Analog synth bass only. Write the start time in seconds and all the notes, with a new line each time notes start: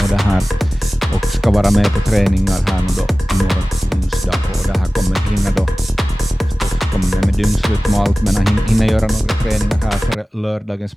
0.09 E1
0.30 E1
0.40 E1
0.50 E1
0.71 E1
0.82 E1
0.92 E1
1.13 E1
1.23 E1
1.33 F1
1.54 E1
1.64 E1
1.75 E1
1.95 E1
2.06 E1
2.16 E1
2.37 E1
2.47 E1
2.57 E1
2.78 E1
2.88 E1
2.99 E1
3.19 E1
3.30 E1
3.40 E1
3.61 E1
3.71 E1
3.82 E1
4.02 E1
4.13 E1
4.23 E1
4.44 E1
4.54 E1
4.64 E1
4.85 E1
4.95 E1
5.06 E1
5.26 E1
5.37 E1
5.47 E1
5.68 E1
5.78 E1
5.88 E1
6.09 E1
6.19 E1
6.30 E1
6.50 E1
6.61 E1
6.71 E1
6.92 E1
7.02 E1
7.13 E1
7.33 E1
7.44 E1
7.54 E1
7.75 E1
7.85 E1
7.95 F1
8.16 E1
8.26 E1
8.37 E1
8.57 E1
8.68 E1
8.78 E1
8.99 E1
9.09 E1
9.19 E1
9.40 E1
9.51 E1
9.61 E1
9.82 E1
9.92 E1
10.02 E1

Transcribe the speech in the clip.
och, det här, och ska vara med på träningar här nu då imorgon onsdag och, och det här kommer att hinna då förstås kommer med dygnsrytm och allt, men han hinner göra några träningar här för lördagens